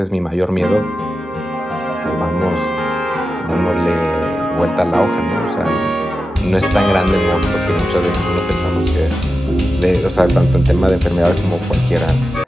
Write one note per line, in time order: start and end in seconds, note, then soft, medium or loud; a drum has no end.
0.57 2.03 D#2 soft
0.57 2.03 D#3 soft
0.61 0.88 D#3 soft
0.61 2.05 G#3 soft
0.61 0.88 A#3 soft
0.61 2.05 A#3 soft
0.61 0.88 C4 medium
0.61 2.04 G4 medium
0.61 0.88 G4 soft
0.61 2.04 A#4 medium
0.61 2.04 C5 medium
0.66 2.07 G4 soft
0.66 2.08 C5 soft
0.98 1.23 D#3 medium
0.98 1.24 A#3 medium
0.98 1.23 C4 medium
0.98 1.24 G4 medium
1.33 1.59 D#3 soft
1.33 1.59 A#3 soft
1.33 1.60 C4 soft
1.33 1.60 G4 medium
1.53 1.76 D#5 soft
1.53 1.78 G5 soft
1.69 1.95 D#3 medium
1.69 1.95 A#3 medium
1.69 1.95 C4 medium
1.69 1.95 G4 medium
1.69 1.92 F5 soft
1.69 1.98 F5 soft
1.81 2.00 G5 medium
1.88 2.13 D#5 soft
1.93 2.12 G#5 medium
2.04 3.48 D#2 soft
2.04 3.47 D#3 soft
2.04 2.31 D#3 soft
2.04 3.49 G#3 soft
2.04 3.50 A#3 soft
2.04 2.32 A#3 soft
2.04 2.32 C4 soft
2.04 3.49 G4 medium
2.04 2.76 A#4 medium
2.04 3.49 C5 medium
2.08 3.50 G4 soft
2.08 2.32 G4 soft
2.08 3.51 C5 medium
2.41 2.66 D#3 medium
2.41 2.66 A#3 medium
2.41 2.67 C4 medium
2.41 2.67 G4 medium
2.77 3.02 D#3 soft
2.77 3.03 A#3 soft
2.77 3.03 C4 soft
2.77 3.03 G4 medium
2.77 3.48 G#4 medium
2.77 3.48 A#4 medium
3.14 3.38 D#3 medium
3.14 3.39 A#3 medium
3.14 3.39 C4 medium
3.14 3.39 G4 medium
3.49 4.92 D#2 soft
3.49 4.06 D#3 soft
3.49 3.74 D#3 soft
3.49 4.92 G#3 soft
3.49 3.75 A#3 soft
3.49 3.75 C#4 soft
3.49 4.92 D#4 medium
3.49 4.93 F4 soft
3.49 4.91 G#4 medium
3.49 3.75 G#4 soft
3.49 4.20 A#4 medium
3.49 4.93 C#5 medium
3.85 4.10 D#3 medium
3.85 4.10 A#3 medium
3.85 4.10 C#4 medium
3.85 4.11 G#4 medium
4.08 4.92 D#3 soft
4.08 4.93 C#4 soft
4.08 4.93 C5 soft
4.21 4.46 D#3 soft
4.21 4.46 A#3 soft
4.21 4.46 C#4 medium
4.21 4.47 G#4 medium
4.21 4.91 A#4 medium
4.21 4.93 D#5 medium
4.40 4.50 D#6 soft
4.49 4.61 C#6 soft
4.57 4.82 D#3 medium
4.57 4.82 A#3 medium
4.57 4.82 C#4 medium
4.57 4.82 G#4 medium
4.57 4.74 C6 soft
4.68 4.82 A#5 soft
4.75 4.86 G#5 soft
4.85 4.97 D#5 soft
4.92 5.64 A#2 soft
4.92 5.17 A#2 soft
4.92 5.64 F3 soft
4.92 5.18 G#3 soft
4.92 5.65 G#3 soft
4.92 5.65 C#4 soft
4.92 5.18 C#4 soft
4.92 5.64 F4 medium
4.92 5.18 F4 soft
4.92 5.64 G#4 medium
4.92 5.63 A#4 medium
4.92 5.65 C5 soft
5.28 5.53 A#2 medium
5.28 5.53 G#3 medium
5.28 5.54 C#4 medium
5.28 5.54 F4 medium
5.28 5.56 F5 soft
5.45 5.71 G#5 soft
5.63 6.36 D#2 soft
5.63 6.36 D#3 soft
5.63 5.89 D#3 soft
5.63 6.36 G3 soft
5.63 5.89 A#3 soft
5.63 5.89 C#4 medium
5.63 6.35 D#4 medium
5.63 6.37 F4 soft
5.63 6.36 G4 medium
5.63 5.90 G4 medium
5.63 6.35 A#4 medium
5.63 6.35 C#5 medium
5.63 6.36 C#5 soft
5.99 6.24 D#3 medium
5.99 6.24 A#3 medium
5.99 6.24 C#4 medium
5.99 6.25 G4 medium
6.35 6.70 G#2 medium
6.35 6.61 G#2 soft
6.35 6.61 G3 soft
6.35 6.61 C4 soft
6.35 6.61 D#4 medium
6.35 kick soft
6.35 ride medium
6.60 6.70 D#3 medium
6.60 6.71 G#3 medium
6.60 6.66 A#3 medium
6.60 6.71 C4 medium
6.60 6.67 D#4 medium
6.60 6.71 G4 medium
6.60 6.66 G4 medium
6.60 6.66 C#5 medium
6.71 7.06 F#2 medium
6.71 6.96 G#2 soft
6.71 6.96 G3 medium
6.71 6.96 C4 medium
6.71 6.97 D#4 medium
6.71 kick soft
6.71 hi-hat pedal medium
6.71 ride medium
6.75 6.95 C4 medium
6.75 6.95 G4 medium
6.75 6.95 G#4 medium
6.75 6.95 D#5 loud
6.97 7.08 G#3 medium
6.97 7.08 D#4 medium
6.97 7.08 G4 medium
6.97 7.09 C5 medium
7.06 7.42 F2 medium
7.06 7.32 G#2 soft
7.06 7.32 G3 soft
7.06 7.32 C4 soft
7.06 7.33 D#4 soft
7.06 kick soft
7.06 ride medium
7.11 7.33 D#3 medium
7.11 7.33 G3 medium
7.11 7.33 C4 medium
7.11 7.33 G#4 medium
7.32 7.42 D#3 medium
7.32 7.43 G#3 soft
7.32 7.44 G#3 medium
7.32 7.43 C4 soft
7.32 7.43 D#4 medium
7.32 7.44 G4 medium
7.32 7.43 G4 medium
7.32 7.44 C5 medium
7.42 7.77 G2 medium
7.42 7.68 G#2 medium
7.42 7.68 G3 medium
7.42 7.66 G3 medium
7.42 7.68 C4 medium
7.42 7.66 C4 medium
7.42 7.67 D#4 medium
7.42 7.68 D#4 medium
7.42 7.67 A#4 medium
7.42 kick soft
7.42 hi-hat pedal medium
7.42 ride medium
7.67 7.78 D#3 medium
7.67 7.79 G3 medium
7.67 7.78 C4 medium
7.67 7.79 G#4 medium
7.78 8.13 G#2 medium
7.78 8.04 G#2 soft
7.78 8.02 D#3 medium
7.78 8.05 F#3 soft
7.78 8.02 G#3 medium
7.78 8.02 C4 medium
7.78 8.05 C4 soft
7.78 8.02 F#4 medium
7.78 kick soft
7.78 ride medium
7.82 8.05 D#4 soft
8.02 8.14 D#3 medium
8.02 8.14 G#3 medium
8.02 8.14 C4 medium
8.02 8.14 F#4 medium
8.02 snare soft
8.14 8.49 F#2 medium
8.14 8.40 G#2 soft
8.14 8.40 F#3 medium
8.14 8.87 C4 medium
8.14 8.40 C4 medium
8.14 8.87 D#4 medium
8.14 8.41 D#4 medium
8.14 8.87 F#4 medium
8.14 8.87 G#4 medium
8.14 kick soft
8.14 hi-hat pedal medium
8.14 ride medium
8.38 ride soft
8.50 8.85 F2 medium
8.50 8.75 G#2 soft
8.50 8.76 F#3 soft
8.50 8.76 C4 soft
8.50 8.76 D#4 soft
8.50 kick soft
8.50 ride medium
8.74 8.85 D#3 medium
8.74 8.85 G#3 soft
8.74 8.85 C4 soft
8.74 8.85 F#4 medium
8.86 9.21 D#2 medium
8.86 9.11 G#2 medium
8.86 9.11 F#3 medium
8.86 9.11 C4 medium
8.86 9.12 D#4 medium
8.86 kick soft
8.86 hi-hat pedal medium
8.86 ride medium
9.11 snare medium
9.11 ride soft
9.22 9.57 C#2 medium
9.22 9.47 C#3 soft
9.22 9.47 G3 medium
9.22 9.48 C4 medium
9.22 9.48 F4 medium
9.22 kick soft
9.22 ride medium
9.46 9.57 D#3 medium
9.46 9.58 G3 medium
9.46 9.58 C4 medium
9.46 9.58 F4 medium
9.58 9.93 G#1 medium
9.58 9.83 C#3 medium
9.58 9.84 G3 medium
9.58 9.84 C4 medium
9.58 9.84 F4 medium
9.58 kick soft
9.58 hi-hat pedal medium
9.58 ride medium
9.82 ride soft
9.93 10.28 A#1 medium
9.93 10.19 C#3 soft
9.93 10.19 G3 medium
9.93 10.19 C4 medium
9.93 10.20 F4 soft
9.93 kick soft
9.93 ride medium
10.17 10.28 D#3 medium
10.17 10.28 G3 soft
10.17 10.29 C4 medium
10.17 10.29 F4 medium
10.29 10.64 C2 medium
10.29 10.54 C#3 medium
10.29 10.55 G3 medium
10.29 10.55 C4 medium
10.29 10.55 F4 medium
10.29 kick soft
10.29 hi-hat pedal medium
10.29 ride medium
10.65 10.87 D2 medium
10.65 10.87 D3 soft
10.65 10.91 D3 soft
10.65 10.87 G#3 soft
10.65 10.91 G#3 soft
10.65 10.87 C4 soft
10.65 10.92 C4 medium
10.65 10.87 F4 medium
10.65 10.92 F4 medium
10.65 kick soft
10.65 ride medium
10.88 muted upright bass stroke soft
10.88 ride soft
11.01 11.36 F2 medium
11.01 11.26 D3 medium
11.01 11.27 G#3 medium
11.01 11.27 C4 medium
11.01 11.27 F4 medium
11.01 kick soft
11.01 hi-hat pedal soft
11.01 ride medium
11.25 11.37 D#3 medium
11.25 11.36 G3 soft
11.25 11.37 B3 soft
11.25 11.37 G4 medium
11.25 snare medium
11.25 ride soft
11.36 11.72 G2 medium
11.36 11.62 G2 soft
11.36 11.62 F3 soft
11.36 11.62 B3 medium
11.36 11.63 D#4 medium
11.36 kick soft
11.36 ride medium
11.49 snare soft
11.61 snare soft
11.72 11.97 G2 medium
11.72 12.08 B2 medium
11.72 11.98 F3 medium
11.72 11.98 B3 medium
11.72 11.98 D#4 medium
11.72 kick soft
11.72 hi-hat pedal medium
11.72 ride medium
11.96 snare soft
11.96 ride soft
12.08 12.33 C3 soft
12.08 12.21 C3 medium
12.08 12.34 G3 soft
12.08 12.34 A#3 medium
12.08 12.34 D#4 soft
12.08 kick soft
12.08 ride medium
12.21 12.32 A#2 medium
12.33 12.44 G2 medium
12.33 12.44 A#3 medium
12.33 12.44 D#4 medium
12.33 12.44 G4 medium
12.33 12.44 C#5 medium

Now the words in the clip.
es mi mayor miedo, vamos dándole vuelta a la hoja, ¿no? O sea, no es tan grande el monstruo que muchas veces uno pensamos que es, de, o sea, tanto en tema de enfermedad como cualquiera